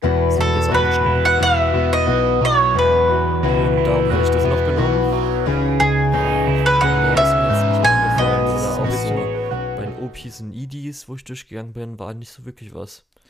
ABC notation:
X:1
M:4/4
L:1/16
Q:1/4=89
K:E
V:1 name="Mandolin"
z2 A2 B3 f e3 d3 c2 | B6 z8 z2 | z2 G4- G B f2 e4 g2 | d12 z4 |]
V:2 name="Upright piano"
z16 | z16 | z16 | z6 G B f2 [Af]4 z2 |]
V:3 name="Overdriven electric guitar"
E,,4 F2 E2 F2 B,2 F2 F,2 | E,,4 F2 E2 F2 B,2 F2 F,2 | C,4 D2 E2 D2 C2 D2 G,2 | B,4 F2 c2 F2 D2 F2 B,2 |]
V:4 name="Steel-string acoustic guitar"
[E,B,EF]2 [B,EF]2 [E,B,EF]4 [E,B,EF]2 [B,EF]2 [E,B,EF]2 [B,EF]2 | [E,B,EF]2 [B,EF]2 [E,B,EF]4 [E,B,EF]2 [B,EF]2 [E,B,EF]2 [B,EF]2 | [C,E,CDG]2 [CDG]2 [C,E,CG]4 [E,CG]2 [CG]2 [C,E,CG]2 [CG]2 | [B,,D,F,B,CF]2 [F,B,CF]2 [B,,D,F,B,CF]4 [F,B,CF]2 [F,B,CF]2 [B,,D,F,B,CF]2 [F,B,CF]2 |]
V:5 name="Picked electric bass" clef=bass
E,,,2 E,,,2 E,,,2 E,,,2 E,,,2 E,,,2 B,,,2 B,,,2 | E,,,4 C,,4 E,,,2 E,,,2 B,,,4 | C,,2 C,,2 C,,2 C,,2 C,,2 C,,2 G,,2 ^A,,,2 | B,,,4 A,,,4 B,,,2 B,,,2 D,,4 |]